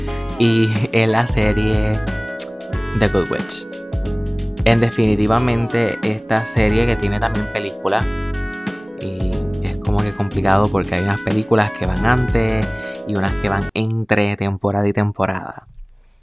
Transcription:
Already playing: upright bass F#1, tine electric piano F#2 F3 B3 C#4 D#4 G#4
0.07 saxophone section C#4 F4 G#4, closed hi-hat
0.29 snare, closed hi-hat
0.42 muted trumpet B4, closed hi-hat
0.62 closed hi-hat
0.75 tine electric piano C#5, snare, closed hi-hat
1.08 muted trumpet C#5, tine electric piano D#5 B5, closed hi-hat
1.29 upright bass F1, tine electric piano B4 A5, kick, closed hi-hat
1.39 upright bass F#1, tine electric piano F#3 B3, muted trumpet B4, closed hi-hat
1.44 tine electric piano D#4 E4 G#5
1.48 tine electric piano G#4
1.61 tine electric piano F#5, closed hi-hat
1.74 upright bass G#1, kick, closed hi-hat
1.94 muted trumpet G#4, tine electric piano B4 E5, closed hi-hat
2.06 muted trumpet B4, tine electric piano C#5 D#5, snare, closed hi-hat
2.28 tine electric piano C#5 D#5, closed hi-hat
2.40 tine electric piano B4, closed hi-hat
2.60 tine electric piano E5, closed hi-hat
2.69 tine electric piano F#3 A3, muted trumpet E4
2.73 upright bass F#1, tine electric piano C#4 E4, saxophone section E4 F#4 A4, kick, closed hi-hat
2.78 tine electric piano G#4
2.93 closed hi-hat
3.06 muted trumpet F#4, closed hi-hat
3.26 closed hi-hat
3.39 tine electric piano A4, snare, closed hi-hat
3.61 tine electric piano B4
3.72 tine electric piano C#5, closed hi-hat
3.92 tine electric piano E5, kick, closed hi-hat
4.02 upright bass F#1, tine electric piano F#3 G#3 A3 D#4, closed hi-hat
4.07 tine electric piano G#4
4.11 tine electric piano B3
4.26 closed hi-hat
4.39 closed hi-hat
4.57 upright bass G#1, kick, closed hi-hat
4.70 muted trumpet G#4, snare, closed hi-hat
4.92 closed hi-hat
5.00 upright bass F#1, tine electric piano F#2 F3 B3, closed hi-hat
5.05 tine electric piano C#4 D#4 G4
5.15 tine electric piano G#4
5.25 closed hi-hat
5.36 saxophone section C#4 F4 G#4, closed hi-hat
5.70 muted trumpet B4, closed hi-hat
5.90 closed hi-hat
6.02 tine electric piano C#5, snare, closed hi-hat
6.36 muted trumpet C#5, tine electric piano D#5 B5, closed hi-hat
6.56 upright bass F1, tine electric piano B4 A5, kick, closed hi-hat
6.66 upright bass F#1, tine electric piano F#3 B3, muted trumpet B4, closed hi-hat
6.71 tine electric piano D#4 E4 G#5
6.75 tine electric piano G#4
6.89 tine electric piano F#5, closed hi-hat
7.02 upright bass G#1, closed hi-hat
7.22 muted trumpet G#4, tine electric piano B4 E5, closed hi-hat
7.34 muted trumpet B4, tine electric piano C#5 D#5, snare, closed hi-hat
7.56 tine electric piano C#5 D#5, closed hi-hat
7.68 tine electric piano B4, closed hi-hat
7.87 tine electric piano E5, closed hi-hat
7.96 tine electric piano F#3 A3
8.01 upright bass F#1, tine electric piano C#4 E4, muted trumpet E4, kick, closed hi-hat
8.05 tine electric piano G#4
8.20 closed hi-hat
8.34 muted trumpet F#4, closed hi-hat
8.54 closed hi-hat
8.67 tine electric piano A4, snare, closed hi-hat
8.88 tine electric piano B4
8.99 tine electric piano C#5, closed hi-hat
9.20 tine electric piano E5, kick, closed hi-hat
9.30 upright bass F#1, tine electric piano F#3 G#3 A3 D#4, closed hi-hat
9.34 tine electric piano G#4
9.39 tine electric piano B3
9.54 closed hi-hat
9.66 closed hi-hat
9.85 upright bass G#1, kick, closed hi-hat
9.98 muted trumpet G#4, snare, closed hi-hat
10.19 closed hi-hat
10.28 upright bass F#1, tine electric piano F#2 F3 B3, closed hi-hat
10.33 tine electric piano C#4 D#4 G4
10.43 tine electric piano G#4
10.52 closed hi-hat
10.64 closed hi-hat
10.84 snare, closed hi-hat
10.97 muted trumpet B4, closed hi-hat
11.17 closed hi-hat
11.30 tine electric piano C#5, snare, closed hi-hat
11.63 muted trumpet C#5, tine electric piano D#5 B5, closed hi-hat
11.84 upright bass F1, tine electric piano B4 A5, kick, closed hi-hat
11.94 upright bass F#1, tine electric piano F#3 B3, muted trumpet B4, closed hi-hat
11.99 tine electric piano D#4 E4 G#5
12.03 tine electric piano G#4
12.17 tine electric piano F#5, closed hi-hat
12.28 upright bass G#1, kick, closed hi-hat
12.49 muted trumpet G#4, tine electric piano B4 E5, closed hi-hat
12.61 muted trumpet B4, tine electric piano C#5 D#5, snare, closed hi-hat
12.83 tine electric piano C#5 D#5, closed hi-hat
12.95 tine electric piano B4, closed hi-hat
13.15 tine electric piano E5, closed hi-hat
13.23 tine electric piano F#3 A3
13.28 upright bass F#1, tine electric piano C#4 E4, muted trumpet E4, kick, closed hi-hat
13.32 tine electric piano G#4
13.48 closed hi-hat
13.61 muted trumpet F#4, closed hi-hat

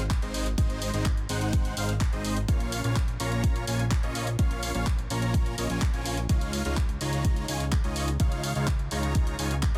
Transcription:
Already playing: analog synth bass G#1
0.10 kick, clap, closed hi-hat
0.22 analog synth bass G#1, supersaw synth G#3 C4 D#4 C5 D#5, closed hi-hat
0.34 open hi-hat
0.46 closed hi-hat
0.58 supersaw synth G#3 C4 D#4 C5 D#5, kick, closed hi-hat
0.70 closed hi-hat
0.82 open hi-hat
0.94 analog synth bass G#1, supersaw synth G#3 C4 D#4 C5 D#5, closed hi-hat
1.05 kick, clap, closed hi-hat
1.17 closed hi-hat
1.29 analog synth bass G#1, supersaw synth G#3 C4 D#4 C5 F#5, open hi-hat
1.41 closed hi-hat
1.53 kick, closed hi-hat
1.65 closed hi-hat
1.77 analog synth bass G#1, supersaw synth G#3 C4 D#4 C5 F5, open hi-hat
1.89 closed hi-hat
2.01 kick, clap, closed hi-hat
2.13 analog synth bass G#1, supersaw synth G#3 C4 D#4 C5 D#5, closed hi-hat
2.25 open hi-hat
2.37 closed hi-hat
2.48 analog synth bass A#1, supersaw synth A#3 C#4 F4 C#5 F5, kick, closed hi-hat
2.60 closed hi-hat
2.72 open hi-hat
2.84 analog synth bass A#1, supersaw synth A#3 C#4 F4 C#5 F5, closed hi-hat
2.96 kick, clap, closed hi-hat
3.08 closed hi-hat
3.20 analog synth bass A#1, supersaw synth A#3 C#4 F4 C#5 A#5, open hi-hat
3.32 closed hi-hat
3.44 kick, closed hi-hat
3.56 closed hi-hat
3.67 analog synth bass A#1, supersaw synth A#3 C#4 F4 C#5 G#5, open hi-hat
3.79 closed hi-hat
3.91 kick, clap, closed hi-hat
4.03 analog synth bass A#1, supersaw synth A#3 C#4 F4 C#5 D#5, closed hi-hat
4.15 open hi-hat
4.27 closed hi-hat
4.39 supersaw synth A#3 C#4 F4 C#5 F5, kick, closed hi-hat
4.51 closed hi-hat
4.63 open hi-hat
4.75 analog synth bass A#1, supersaw synth A#3 C#4 F4 C#5 F5, closed hi-hat
4.87 kick, clap, closed hi-hat
4.99 closed hi-hat
5.10 analog synth bass A#1, supersaw synth A#3 C#4 F4 C#5 A#5, open hi-hat
5.22 closed hi-hat
5.34 kick, closed hi-hat
5.46 closed hi-hat
5.58 analog synth bass A#1, supersaw synth A#3 C#4 F4 C#5 D#5, open hi-hat
5.70 analog synth bass A#1, supersaw synth A#3 C#4 F4 C#5 G#5, closed hi-hat
5.82 kick, clap, closed hi-hat
5.94 analog synth bass A#1, supersaw synth A#3 C#4 F4 C#5 G#5, closed hi-hat
6.06 open hi-hat
6.17 closed hi-hat
6.29 analog synth bass C#2, supersaw synth G#3 D#4 F4 C#5 F5, kick, closed hi-hat
6.41 closed hi-hat
6.53 open hi-hat
6.65 analog synth bass C#2, supersaw synth G#3 D#4 F4 C#5 F5, closed hi-hat
6.77 kick, clap, closed hi-hat
6.89 closed hi-hat
7.01 analog synth bass C#2, supersaw synth G#3 D#4 F4 C#5 A#5, open hi-hat
7.13 closed hi-hat
7.25 kick, closed hi-hat
7.37 closed hi-hat
7.48 analog synth bass C#2, supersaw synth G#3 D#4 F4 C#5 G#5, open hi-hat
7.60 closed hi-hat
7.72 kick, clap, closed hi-hat
7.84 analog synth bass C#2, supersaw synth G#3 D#4 F4 C#5 D#5, closed hi-hat
7.96 open hi-hat
8.08 closed hi-hat
8.20 analog synth bass C#2, supersaw synth G#3 D#4 F4 C#5 F5, kick, closed hi-hat
8.32 closed hi-hat
8.44 open hi-hat
8.55 analog synth bass C#2, supersaw synth G#3 D#4 F4 C#5 F5, closed hi-hat
8.67 kick, clap, closed hi-hat
8.79 closed hi-hat
8.91 analog synth bass C#2, supersaw synth G#3 D#4 F4 C#5 A#5, open hi-hat
9.03 closed hi-hat
9.15 kick, closed hi-hat
9.27 closed hi-hat
9.39 analog synth bass C#2, supersaw synth G#3 D#4 F4 C#5 G#5, open hi-hat
9.51 closed hi-hat
9.63 kick, clap, closed hi-hat
9.75 analog synth bass C#2, supersaw synth G#3 D#4 F4 C#5 D#5, closed hi-hat

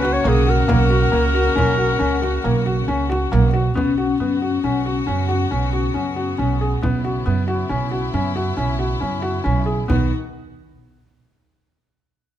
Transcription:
Already playing: upright bass C#2, string section C#3 A#3 F#4, vibraphone C#4
0.00 felt piano F#4, clarinet B4
0.05 frame drum
0.13 clarinet C#5
0.24 upright bass B1, felt piano A#3
0.28 clarinet G#4
0.47 felt piano F#4, clarinet A#4
0.68 upright bass B1, felt piano A#3, frame drum
0.90 felt piano F#4
1.12 upright bass C#2, felt piano A#3
1.35 felt piano F#4, frame drum
1.55 upright bass B1, felt piano C#4, frame drum
1.78 felt piano F#4
1.99 upright bass C#2, felt piano C#4
2.22 felt piano F#4, frame drum
2.44 upright bass B1, felt piano A#3
2.66 felt piano F#4
2.88 upright bass C#2, felt piano C#4
3.09 felt piano F#4, frame drum
3.32 upright bass B1, felt piano A#3
3.54 felt piano F#4
3.75 upright bass B1, string section C#3 B3 F#4, felt piano B3, vibraphone C#4, frame drum
3.98 felt piano F#4, frame drum
4.20 upright bass F#2, felt piano B3
4.42 felt piano F#4
4.64 upright bass B1, felt piano C#4, frame drum
4.86 felt piano F#4
5.07 upright bass F#2, felt piano C#4, frame drum
5.29 felt piano F#4, frame drum
5.51 upright bass B1, felt piano C#4
5.73 felt piano F#4, frame drum
5.94 upright bass F#2, felt piano C#4
6.16 felt piano F#4
6.38 upright bass B1, felt piano C#4
6.61 felt piano G#4
6.83 upright bass B1, felt piano B3, string section E4, frame drum
7.05 felt piano F#4, frame drum
7.26 upright bass F#2, felt piano B3
7.48 felt piano F#4
7.69 upright bass B1, felt piano C#4, frame drum
7.91 felt piano F#4
8.14 upright bass F#2, felt piano C#4
8.36 felt piano F#4, frame drum
8.57 upright bass B1, felt piano C#4
8.79 felt piano F#4, frame drum
9.01 upright bass F#2, felt piano C#4
9.22 felt piano F#4
9.44 upright bass B1, felt piano C#4
9.66 felt piano G#4
9.88 upright bass B1, string section D#3 B3 F#4, felt piano B3, vibraphone D#4, frame drum

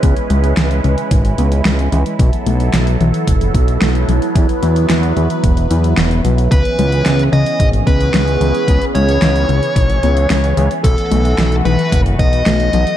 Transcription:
Already playing: analog synth pad G#3 C#4 E4 B4
0.03 analog synth bass C#2, synth arpeggio sound B3, kick, closed hi-hat
0.17 closed hi-hat
0.30 analog synth bass C#2, synth arpeggio sound G#3, closed hi-hat
0.44 closed hi-hat
0.57 analog synth bass C#2, synth arpeggio sound E3, snare, closed hi-hat
0.71 closed hi-hat
0.84 analog synth bass C#2, synth arpeggio sound C#3, closed hi-hat
0.98 closed hi-hat
1.11 analog synth bass G#1, synth arpeggio sound B2, kick, closed hi-hat
1.25 closed hi-hat
1.38 analog synth bass C#2, synth arpeggio sound B3, closed hi-hat
1.52 closed hi-hat
1.65 analog synth bass C#2, synth arpeggio sound G#3, snare, closed hi-hat
1.79 closed hi-hat
1.92 analog synth bass C#2, synth arpeggio sound E3, closed hi-hat
2.06 closed hi-hat
2.19 analog synth bass B1, analog synth pad F#3 B3 A4, synth arpeggio sound B3, kick, closed hi-hat
2.33 closed hi-hat
2.46 analog synth bass B1, synth arpeggio sound A3, closed hi-hat
2.60 closed hi-hat
2.73 analog synth bass B1, synth arpeggio sound F#3, snare, closed hi-hat
2.87 closed hi-hat
3.00 analog synth bass B1, synth arpeggio sound E3, closed hi-hat
3.14 closed hi-hat
3.27 analog synth bass F#1, synth arpeggio sound B2, kick, closed hi-hat
3.41 closed hi-hat
3.54 analog synth bass B1, synth arpeggio sound B3, kick, closed hi-hat
3.68 closed hi-hat
3.81 analog synth bass B1, synth arpeggio sound A3, snare, closed hi-hat
3.95 closed hi-hat
4.08 analog synth bass B1, synth arpeggio sound F#3, closed hi-hat
4.22 closed hi-hat
4.35 analog synth bass E2, synth arpeggio sound E4, analog synth pad B4, kick, closed hi-hat
4.49 closed hi-hat
4.62 analog synth bass E2, synth arpeggio sound B3, closed hi-hat
4.76 closed hi-hat
4.90 analog synth bass E2, synth arpeggio sound F#3, snare, closed hi-hat
5.03 closed hi-hat
5.17 analog synth bass E2, synth arpeggio sound E3, closed hi-hat
5.30 closed hi-hat
5.44 analog synth bass E1, synth arpeggio sound B2, kick, closed hi-hat
5.57 closed hi-hat
5.71 analog synth bass E2, synth arpeggio sound E4, closed hi-hat
5.84 closed hi-hat
5.98 analog synth bass E1, synth arpeggio sound B3, snare, closed hi-hat
6.11 closed hi-hat
6.25 analog synth bass B1, synth arpeggio sound F#3, closed hi-hat
6.38 closed hi-hat
6.51 analog synth bass C#2, analog synth pad E3 B3 C#4 G#4, synth arpeggio sound B3, lead electric guitar B4, kick, closed hi-hat
6.65 closed hi-hat
6.79 analog synth bass C#2, synth arpeggio sound G#3, closed hi-hat
6.92 closed hi-hat
7.06 analog synth bass C#2, synth arpeggio sound E3, snare, closed hi-hat
7.19 closed hi-hat
7.33 analog synth bass C#2, synth arpeggio sound C#3, lead electric guitar D#5, closed hi-hat
7.46 closed hi-hat
7.60 analog synth bass G#1, synth arpeggio sound B2, kick, closed hi-hat
7.73 closed hi-hat
7.87 analog synth bass C#2, synth arpeggio sound B3, lead electric guitar B4, kick, closed hi-hat
8.01 closed hi-hat
8.14 analog synth bass C#2, synth arpeggio sound G#3, snare, closed hi-hat
8.28 closed hi-hat
8.41 analog synth bass C#2, synth arpeggio sound E3, closed hi-hat
8.55 closed hi-hat
8.68 analog synth bass C#2, synth arpeggio sound B3, kick, closed hi-hat
8.82 closed hi-hat
8.95 analog synth bass C#2, synth arpeggio sound G#3, lead electric guitar C#5, closed hi-hat
9.09 closed hi-hat
9.22 analog synth bass C#2, synth arpeggio sound E3, snare, closed hi-hat
9.36 closed hi-hat
9.49 analog synth bass C#2, synth arpeggio sound C#3, closed hi-hat
9.63 closed hi-hat
9.76 analog synth bass G#1, synth arpeggio sound B2, kick, closed hi-hat
9.90 closed hi-hat
10.03 analog synth bass C#2, synth arpeggio sound B3, closed hi-hat
10.17 closed hi-hat
10.30 analog synth bass C#2, synth arpeggio sound G#3, snare, closed hi-hat
10.44 closed hi-hat
10.57 analog synth bass C#2, synth arpeggio sound E3, closed hi-hat
10.71 closed hi-hat
10.84 analog synth bass B1, analog synth pad A3 B3 F#4, synth arpeggio sound B3, lead electric guitar A4, kick, closed hi-hat
10.98 closed hi-hat
11.11 analog synth bass B1, synth arpeggio sound A3, closed hi-hat
11.25 closed hi-hat
11.38 analog synth bass B1, synth arpeggio sound F#3, snare, closed hi-hat
11.52 closed hi-hat
11.65 analog synth bass B1, synth arpeggio sound E3, lead electric guitar B4, closed hi-hat
11.79 closed hi-hat
11.92 analog synth bass F#1, synth arpeggio sound B2, kick, closed hi-hat
12.06 closed hi-hat
12.19 analog synth bass B1, synth arpeggio sound B3, lead electric guitar D#5, kick, closed hi-hat
12.33 closed hi-hat
12.46 analog synth bass B1, synth arpeggio sound A3, snare, closed hi-hat
12.60 closed hi-hat
12.73 analog synth bass B1, synth arpeggio sound F#3, closed hi-hat
12.87 closed hi-hat

